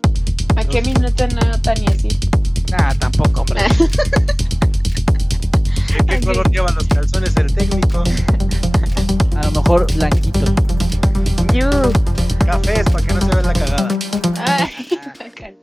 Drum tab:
HH |xxxxxxxxxxxxxxxx|xxxxxxxxxxxxxxxx|xxxxxxxxxxxxxxxx|xxxxxxxxxxxxxxxx|
BD |o---o---o---o---|o---o---o---o---|o---o---o---o---|o---o---o---o---|

HH |xxoxxxoxxxoxxxox|xxoxxxoxxxoxxxox|xxoxxxoxxxoxxxox|xxoxxxoxxxoxxxox|
BD |o---o---o---o---|o---o---o---o---|o---o---o---o---|o---o-----------|